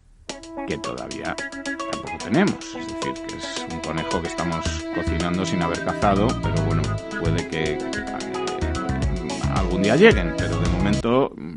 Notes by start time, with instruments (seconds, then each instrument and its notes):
0.29 clean electric guitar C#4, string section E4, kick, closed hi-hat
0.43 closed hi-hat
0.57 clean electric guitar C#4
0.71 closed hi-hat
0.84 clean electric guitar C#5, kick, closed hi-hat
0.98 closed hi-hat
1.11 closed hi-hat
1.25 clean electric guitar D#4, closed hi-hat
1.38 clean electric guitar C#4, kick, closed hi-hat
1.52 clean electric guitar C#4, closed hi-hat
1.66 clean electric guitar C#4, closed hi-hat
1.79 clean electric guitar C#5, closed hi-hat
1.93 clean electric guitar C#5, kick, closed hi-hat
2.07 clean electric guitar G#4, closed hi-hat
2.20 clean electric guitar B3, closed hi-hat
2.34 clean electric guitar D#4, closed hi-hat
2.47 clean electric guitar B3, kick, closed hi-hat
2.61 closed hi-hat
2.75 clean electric guitar B3
2.89 closed hi-hat
3.02 clean electric guitar B4, kick, closed hi-hat
3.16 closed hi-hat
3.29 closed hi-hat
3.43 clean electric guitar C#4, closed hi-hat
3.56 clean electric guitar B3, kick, closed hi-hat
3.70 clean electric guitar B3, closed hi-hat
3.84 clean electric guitar B3, kick, closed hi-hat
3.97 clean electric guitar B4, closed hi-hat
4.11 clean electric guitar B4, kick, closed hi-hat
4.25 clean electric guitar F#4, closed hi-hat
4.38 clean electric guitar C#4, closed hi-hat
4.52 clean electric guitar E4, closed hi-hat
4.65 slap bass D#2, clean electric guitar D#4, kick, closed hi-hat
4.79 closed hi-hat
4.93 clean electric guitar D#4
5.06 slap bass D#2, analog synth pad E3 C#4 G4 D#5, closed hi-hat
5.20 clean electric guitar D#5, kick, closed hi-hat
5.34 closed hi-hat
5.47 closed hi-hat
5.61 clean electric guitar E4, closed hi-hat
5.75 clean electric guitar D#4, kick, closed hi-hat
5.89 clean electric guitar D#4, closed hi-hat
6.02 slap bass A#1, analog synth pad E3 C#4 G4 D#5, clean electric guitar D#4, closed hi-hat
6.16 clean electric guitar D#5, closed hi-hat
6.29 clean electric guitar D#5, kick, closed hi-hat
6.43 slap bass G#1, analog synth pad C4 F#4 A4 E5, clean electric guitar A#4, closed hi-hat
6.57 clean electric guitar F#3, closed hi-hat
6.70 clean electric guitar A3, analog synth pad C4 F#4 A4 E5, closed hi-hat
6.84 slap bass G#1, clean electric guitar G#3, kick, closed hi-hat
6.98 closed hi-hat
7.11 clean electric guitar G#3, closed hi-hat
7.24 slap bass G#1, analog synth pad C4 F#4 F#5, closed hi-hat
7.38 clean electric guitar G#4, kick, closed hi-hat
7.52 closed hi-hat
7.66 closed hi-hat
7.80 clean electric guitar A3, closed hi-hat
7.93 clean electric guitar G#3, kick, closed hi-hat
8.07 clean electric guitar G#3, closed hi-hat
8.20 clean electric guitar G#3, kick, closed hi-hat
8.34 clean electric guitar G#4, closed hi-hat
8.47 clean electric guitar G#4, kick, closed hi-hat
8.61 slap bass D#2, clean electric guitar D#4, closed hi-hat
8.75 clean electric guitar F#3, analog synth pad C4 F#4 A4 E5, muted slap bass stroke, closed hi-hat
8.89 slap bass C2, clean electric guitar A3, closed hi-hat
9.02 slap bass C#2, clean electric guitar C#4, string section E4, kick, closed hi-hat
9.16 closed hi-hat
9.29 clean electric guitar C#4, open hi-hat
9.42 slap bass C#2, analog synth pad E3 C#4 B4 D#5, closed hi-hat
9.56 clean electric guitar C#5, kick, snare, closed hi-hat
9.71 closed hi-hat
9.84 open hi-hat
9.98 clean electric guitar D#4, closed hi-hat
10.11 clean electric guitar C#4, kick, closed hi-hat
10.25 clean electric guitar C#4
10.38 slap bass G#1, analog synth pad E3 C#4 B4 D#5, clean electric guitar C#4, open hi-hat
10.52 clean electric guitar C#5, closed hi-hat
10.65 clean electric guitar C#5, kick, snare, closed hi-hat
10.79 slap bass C#2, analog synth pad C#4 E4 B4 D#5, clean electric guitar G#4, closed hi-hat
10.93 clean electric guitar B3, open hi-hat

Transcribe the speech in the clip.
que todavía tampoco tenemos. Es decir, que es un conejo que estamos cocinando sin haber cazado, pero bueno, puede que eh, algún día lleguen, pero de momento